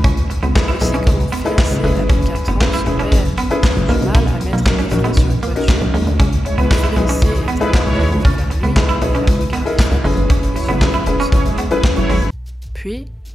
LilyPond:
<<
  \new Staff \with { instrumentName = "Grand piano" } { \time 4/4 \key cis \dorian \tempo 4 = 117 r4 <dis' e' gis' b'>16 r16 <dis' e' gis' b'>8. r8 <dis' e' gis' b'>8. <cis' e' gis' b'>8~ | <cis' e' gis' b'>8. r16 <cis' e' gis' b'>16 r16 <cis' e' gis' b'>8. r8 <cis' e' gis' b'>8. <cis' dis' fis' ais'>8~ | <cis' dis' fis' ais'>8. r16 <cis' dis' fis' ais'>16 r16 <cis' dis' fis' ais'>8. r8 <cis' dis' fis' ais'>4~ <cis' dis' fis' ais'>16 | r4 <dis' e' gis' b'>16 r16 <dis' e' gis' b'>8. r8 <dis' e' gis' b'>4~ <dis' e' gis' b'>16 |
r4 <dis' e' gis' b'>16 r16 <dis' e' gis' b'>8. r8 <dis' e' gis' ais'>8. <cis' e' gis' b'>8~ | <cis' e' gis' b'>8. r16 <cis' e' gis' b'>16 r16 <cis' e' gis' b'>8. r8 <cis' e' gis' b'>4~ <cis' e' gis' b'>16 | }
  \new Staff \with { instrumentName = "Analog polysynth" } { \time 4/4 \key cis \dorian r1 | r1 | r1 | r8 <gis e' cis''>16 <gis e' b'>8. r8 <gis e' cis''>16 <e dis' gis'>16 r16 <gis e' b'>16 r16 <gis e' cis''>8 r16 |
r1 | r8 <fis e' cis''>16 <fis e' b'>8. r8 <fis e' cis''>16 <gis e' gis'>16 r16 <fis e' b'>16 r16 <fis e' cis''>8 r16 | }
  \new Staff \with { instrumentName = "Clean electric guitar" } { \time 4/4 \key cis \dorian cis'16 r8 b16 r16 e'16 r16 cis'16 r8 b16 r8. gis16 r16 | cis'16 r8 b16 r16 e'16 r16 cis'16 r8 b16 r8. ais16 r16 | b16 r8 ais16 r16 cis'16 r16 b16 r8 ais16 r8. gis16 r16 | cis'16 r8 b16 r16 e'16 r16 cis'16 r8 b16 r8. gis16 r16 |
cis'16 r8 b16 r16 e'16 r16 cis'16 r8 b16 r8. gis16 r16 | cis'16 r8 b16 r16 e'16 r16 cis'16 r8 b16 r8. gis16 r16 | }
  \new Staff \with { instrumentName = "Analog synth bass" } { \clef bass \time 4/4 \key cis \dorian cis,8 r16 cis,8 r16 b,,8 cis,8 r8. cis,16 fis,,16 g,,16 | fis,,8 r16 fis,,8 r16 e,,8 fis,,8 r8. fis,,16 b,,16 bis,,16 | b,,8 r16 b,,8 r16 ais,,8 b,,8 r8. b,,16 dis,16 d,16 | cis,8 r16 cis,8 r16 b,,8 cis,8 r8. cis,16 dis,16 d,16 |
cis,8 r16 cis,8 r16 b,,8 cis,8 r8. cis,16 fis,,16 g,,16 | fis,,8 r16 fis,,8 r16 e,,8 fis,,8 r8. fis,,16 gis,,16 g,,16 | }
  \new DrumStaff \with { instrumentName = "Drums" } \drummode { \time 4/4 <hh bd>16 hh16 hh16 hh16 <hc bd sn>16 hh16 hh16 hh16 <hh bd>16 hh16 hh16 hh16 <hc bd sn>16 hh16 hho16 hh16 | <hh bd>16 hh16 hh16 hh16 <hc bd sn>16 hh16 hh16 hh16 <hh bd>16 hh16 hh16 hh16 <hc bd sn>16 hh16 hho16 hh16 | <hh bd>16 hh16 hh16 hh16 <hc bd sn>16 hh16 hh16 hh16 <hh bd>16 hh16 hh16 hh16 <hc bd sn>16 hh16 hho16 hh16 | <hh bd>16 hh16 hh16 hh16 <hc bd sn>16 hh16 hh16 hh16 <hh bd>16 hh16 hh16 hh16 <hc bd sn>16 hh16 hho16 hh16 |
<hh bd>16 hh16 hh16 hh16 <hc bd sn>16 hh16 hh16 hh16 <hh bd>16 hh16 hh16 hh16 <hc bd sn>16 hh16 hho16 hh16 | <hh bd>16 hh16 hh16 hh16 <hc bd sn>16 hh16 hh16 hh16 <hh bd>16 hh16 hh16 hh16 <hc bd sn>16 hh16 hho16 hh16 | }
>>